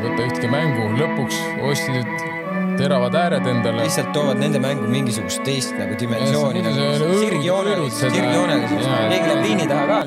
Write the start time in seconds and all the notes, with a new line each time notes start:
0.03 G#2 E3 B3 B4
0.44 G#2 E3 B4
0.85 G#2 E3 A3 B4
1.25 G#2 E3 G#3 B4
1.64 G#2 E3 B4
2.04 G#2 E3 B4
2.45 F#2 F#3 D5
2.88 F#2 F#3 D5
3.34 D2 F#3 C#4 D5
3.77 D2 F#3 D5
4.20 E2 G#3 B3 D5
4.66 E2 G#3 D5
5.13 A2 A3 B3 C#5
5.61 A2 A3 C#5
6.07 A2 A3 C#5
6.53 A2 A3 C#5
7.00 A2 A3 C#5
7.48 A2 A3 C#5
7.93 D2 A3 D4 D5
8.14 F#3 F#5
8.36 A3 D5
8.57 F#3 F#5
8.79 A3 E4 D5
9.01 F#3 F#5
9.22 A3 D5
9.44 F#3 F#5
9.65 A3 D4 D5
9.87 F#3 F#5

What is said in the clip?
võta ühtegi mängu, lõpuks ostsid teravad ääred endale. lihtsalt toovad nende mängu mingisugust teist nagu dimensiooni. Nagu sirgjoonelisust, sirgjoonelisust. keegi läheb liini taha ka